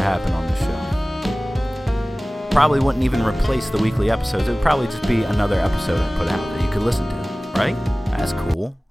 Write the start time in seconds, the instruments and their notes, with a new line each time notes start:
Already playing: upright bass G#1, grand piano C#3 G#3 C4 D#4, tenor saxophone C4
0.27 kick, ride
0.48 kick, snare, ride
0.60 upright bass D#2, grand piano D#3 F3 C#4 F4, tenor saxophone C#4, kick, ride
0.67 grand piano F#3
0.82 snare
0.92 upright bass C#2, tenor saxophone D#4, kick, ride
1.22 upright bass A1, grand piano C#3 A3 B3 G4, tenor saxophone B3, snare, hi-hat pedal, ride
1.55 upright bass G1, tenor saxophone C4, kick, ride
1.76 ride
1.86 upright bass G#1, grand piano C3 F#3 A#3 F4, tenor saxophone A#3, kick, ride
2.19 tenor saxophone G#3, snare, ride
2.49 upright bass A#1, grand piano C3 F#3 A#3 C4, snare, hi-hat pedal, ride
2.81 kick, ride
3.02 kick, snare, ride
3.12 upright bass F1, grand piano D#3 G#3 C4 F4, ride
3.35 snare
3.44 upright bass G#1, tenor saxophone A3, kick, ride
3.74 upright bass B1, grand piano D3 A3 C#4 E4, hi-hat pedal, ride
3.79 snare
3.97 kick
4.08 tenor saxophone B3, ride
4.28 ride
4.38 upright bass A#1, grand piano C#3 G#3 C4 D#4, tenor saxophone C4, kick, ride, shaker
4.59 shaker
4.70 tenor saxophone C#4, snare, ride, shaker
4.90 tenor saxophone D#4, shaker
5.01 upright bass G#1, grand piano C3 G#3 C4 F4, snare, hi-hat pedal, ride, shaker
5.08 grand piano C#3
5.21 high conga, shaker
5.33 kick, ride, high conga, low conga, shaker
5.52 kick, snare, ride, high conga, shaker
5.64 upright bass D#2, grand piano D#3 F#3 C#4 F4, kick, ride, shaker
5.85 snare, shaker
5.96 upright bass C#2, kick, ride, shaker
6.16 high conga, shaker
6.27 upright bass A1, grand piano C#3 A3 B3 G4, snare, hi-hat pedal, ride, high conga, shaker
6.47 shaker
6.60 upright bass G1, kick, ride, low conga, shaker
6.80 ride, shaker
6.91 upright bass G#1, grand piano C3 F#3 A#3 F4, kick, ride, shaker
7.11 shaker
7.23 snare, ride, shaker
7.42 ride, shaker
7.53 upright bass A#1, grand piano C3 F#3 A#3 F4, snare, hi-hat pedal, ride, shaker
7.74 high conga, shaker
7.86 grand piano G#5, kick, ride, low conga, shaker
8.06 grand piano F#5, kick, snare, ride, high conga, shaker
8.17 upright bass F1, grand piano D#3 G#3 C4 F4 F5, ride, shaker
8.38 shaker
8.49 upright bass G#1, grand piano A#3 G#5, kick, shaker